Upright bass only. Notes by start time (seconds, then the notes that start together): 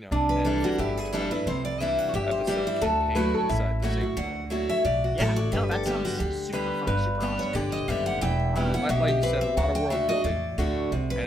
0.11 C2
0.78 G1
1.46 C2
2.14 G1
2.82 D2
3.49 A1
4.16 D2
4.85 B1
5.18 A1
5.52 G1
6.20 D2
6.87 G1
7.54 G1
7.88 F#1
8.22 E1
8.90 B1
9.57 D2
10.24 E2
10.58 D2
10.91 C2